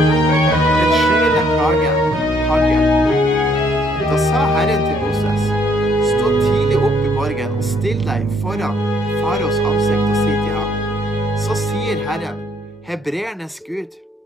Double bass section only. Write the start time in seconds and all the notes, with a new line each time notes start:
Already playing: D#2
0.52 D#2
1.32 D#2
2.15 B1
3.09 C#2
4.01 D#2
5.00 G#1
6.08 G#1
7.23 G#1
8.50 G#1